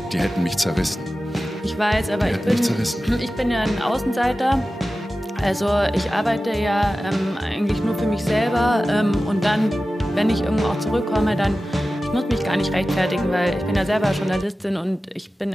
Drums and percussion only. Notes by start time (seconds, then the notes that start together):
0.19 snare, closed hi-hat
0.48 closed hi-hat
0.77 kick, closed hi-hat
1.06 closed hi-hat
1.35 snare, closed hi-hat
1.64 closed hi-hat
1.92 kick, closed hi-hat
2.21 kick, closed hi-hat
2.50 snare, closed hi-hat
2.79 closed hi-hat
3.08 kick, closed hi-hat
3.37 closed hi-hat
3.66 snare, closed hi-hat
3.94 closed hi-hat
4.23 closed hi-hat
4.52 kick, closed hi-hat
4.81 snare, closed hi-hat
5.10 closed hi-hat
5.39 kick, closed hi-hat
5.68 closed hi-hat
5.96 snare, closed hi-hat
6.25 closed hi-hat
6.54 closed hi-hat
6.83 kick, closed hi-hat
7.12 snare, closed hi-hat
7.40 closed hi-hat
7.69 kick, closed hi-hat
7.98 closed hi-hat
8.27 snare, closed hi-hat
8.56 closed hi-hat
8.85 closed hi-hat
9.14 kick, closed hi-hat
9.42 snare, closed hi-hat
9.71 closed hi-hat
10.00 kick, closed hi-hat
10.29 closed hi-hat
10.58 snare, closed hi-hat
10.87 closed hi-hat
11.15 kick, closed hi-hat
11.44 kick, closed hi-hat
11.73 snare, closed hi-hat
12.02 closed hi-hat
12.31 kick, closed hi-hat
12.60 closed hi-hat
12.89 snare, closed hi-hat
13.17 closed hi-hat
13.46 closed hi-hat
13.75 kick, closed hi-hat
14.04 snare, closed hi-hat
14.33 closed hi-hat